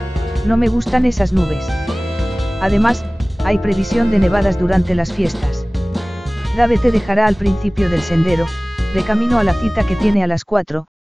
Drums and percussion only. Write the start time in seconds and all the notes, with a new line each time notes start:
0.00 muted conga
0.15 kick, closed hi-hat, low conga
0.26 snare
0.34 kick, closed hi-hat, muted conga
0.50 muted conga
0.66 kick, closed hi-hat
0.86 snare, closed hi-hat, high conga
1.02 muted conga, high conga
1.17 kick, closed hi-hat, low conga
1.27 closed hi-hat
1.37 kick, closed hi-hat
1.53 muted conga, high conga
1.68 kick, closed hi-hat, high conga
1.87 snare, closed hi-hat, muted conga, high conga
2.04 muted conga
2.19 kick, closed hi-hat, low conga
2.29 snare
2.39 kick, closed hi-hat
2.54 muted conga
2.69 kick, closed hi-hat
2.80 snare
2.88 snare, closed hi-hat, muted conga, high conga
3.05 muted conga, high conga
3.20 kick, closed hi-hat, low conga
3.30 closed hi-hat
3.39 kick, closed hi-hat
3.56 muted conga, high conga
3.71 closed hi-hat, high conga
3.81 closed hi-hat
3.91 snare, closed hi-hat, high conga
4.07 muted conga
4.22 kick, closed hi-hat, low conga
4.32 snare
4.41 kick, closed hi-hat
4.57 muted conga
4.72 kick, closed hi-hat
4.84 snare
4.92 muted conga, high conga
5.08 snare, muted conga, high conga
5.23 snare, low conga
5.34 snare
5.42 kick, closed hi-hat, muted conga
5.58 muted conga
5.74 kick, closed hi-hat, high conga
5.93 snare, closed hi-hat, muted conga, high conga
6.25 closed hi-hat, low conga
6.36 snare
6.45 kick, closed hi-hat
6.75 kick, closed hi-hat
6.86 snare
6.94 snare, closed hi-hat, muted conga, high conga
7.10 muted conga, high conga
7.26 snare, closed hi-hat, low conga
7.46 kick, closed hi-hat, muted conga
7.62 muted conga
7.77 kick, closed hi-hat, high conga
7.96 snare, closed hi-hat, muted conga, high conga
8.13 muted conga
8.28 closed hi-hat, low conga
8.47 closed hi-hat, muted conga
8.64 muted conga
8.78 kick, closed hi-hat
8.98 snare, closed hi-hat, high conga
9.14 muted conga, high conga
9.30 snare, closed hi-hat, low conga
9.39 closed hi-hat
9.49 kick, closed hi-hat
9.80 kick, closed hi-hat, high conga
9.90 closed hi-hat
10.00 snare, closed hi-hat, high conga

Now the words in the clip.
No me gustan esas nubes. Además, hay previsión de nevadas durante las fiestas. Dave te dejará al principio del sendero, de camino a la cita que tiene a las cuatro,